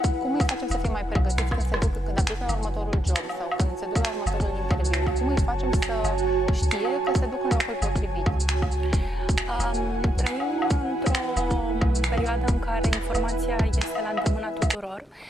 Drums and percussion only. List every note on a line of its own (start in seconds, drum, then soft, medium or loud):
0.04 kick loud
0.04 shaker medium
0.40 kick loud
0.40 low woodblock soft
0.40 shaker medium
0.49 finger snap loud
0.49 shaker medium
0.71 low woodblock soft
0.71 shaker medium
0.85 kick medium
0.85 shaker soft
1.15 kick loud
1.15 low woodblock soft
1.30 shaker medium
1.38 finger snap loud
1.38 cross-stick medium
1.38 shaker medium
1.51 kick medium
1.51 cross-stick medium
1.51 low woodblock soft
1.60 shaker soft
1.74 cross-stick medium
1.82 kick loud
1.82 shaker medium
2.18 kick loud
2.18 shaker medium
2.27 finger snap loud
2.27 shaker medium
2.49 low woodblock soft
2.49 shaker medium
2.63 shaker soft
2.93 kick loud
3.07 shaker medium
3.16 finger snap loud
3.16 shaker medium
3.29 low woodblock soft
3.52 low woodblock medium
3.60 kick loud
3.60 shaker medium
3.95 kick loud
3.95 low woodblock soft
3.95 shaker medium
4.05 finger snap loud
4.05 shaker medium
4.27 low woodblock soft
4.27 shaker medium
4.40 kick medium
4.40 shaker soft
4.71 kick loud
4.71 low woodblock soft
4.85 shaker medium
4.94 finger snap loud
4.94 shaker medium
5.07 kick medium
5.07 low woodblock soft
5.16 shaker soft
5.37 kick loud
5.37 shaker medium
5.73 kick loud
5.73 shaker medium
5.82 finger snap loud
5.82 shaker medium
6.05 low woodblock soft
6.05 shaker medium
6.18 shaker soft
6.48 kick loud
6.63 shaker medium
6.71 finger snap loud
6.71 shaker medium
6.85 low woodblock soft
7.07 low woodblock medium
7.15 kick loud
7.15 shaker medium
7.51 kick loud
7.51 low woodblock soft
7.51 shaker medium
7.60 finger snap loud
7.60 shaker medium
7.82 low woodblock soft
7.82 shaker medium
7.96 kick medium
7.96 shaker soft
8.26 kick loud
8.26 low woodblock soft
8.40 shaker medium
8.49 finger snap loud
8.49 shaker medium
8.62 kick medium
8.62 low woodblock soft
8.72 shaker soft
8.93 kick loud
8.93 shaker medium
9.29 kick loud
9.29 shaker soft
9.38 finger snap loud
9.38 shaker medium
9.60 low woodblock soft
9.60 shaker medium
9.74 shaker soft
10.04 kick loud
10.18 shaker medium
10.27 finger snap loud
10.27 shaker medium
10.40 low woodblock soft
10.62 low woodblock medium
10.70 kick loud
10.70 shaker medium
11.06 kick loud
11.06 low woodblock soft
11.06 shaker medium
11.15 finger snap loud
11.15 shaker medium
11.37 low woodblock soft
11.37 shaker medium
11.51 kick medium
11.51 shaker soft
11.81 kick loud
11.81 low woodblock soft
11.95 shaker medium
12.04 finger snap loud
12.04 shaker medium
12.17 kick medium
12.17 low woodblock soft
12.26 shaker soft
12.48 kick loud
12.48 shaker medium
12.84 kick loud
12.84 shaker medium
12.93 finger snap loud
12.93 shaker medium
13.15 low woodblock soft
13.15 shaker medium
13.28 shaker soft
13.59 kick loud
13.73 shaker medium
13.81 finger snap loud
13.81 shaker medium
13.95 low woodblock soft
14.17 low woodblock medium
14.26 kick loud
14.26 shaker medium
14.62 kick loud
14.62 low woodblock soft
14.62 shaker medium
14.70 finger snap loud
14.70 shaker medium